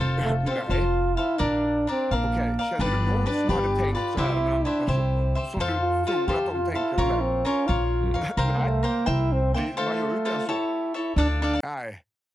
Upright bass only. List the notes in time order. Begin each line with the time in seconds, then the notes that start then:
0.00 F1
0.69 F1
1.40 A#1
2.11 A#1
2.79 G1
3.49 G1
4.17 C2
4.88 C2
5.57 F2
6.28 F2
6.98 A#1
7.69 A#1
8.37 C2
9.07 C2
11.16 D2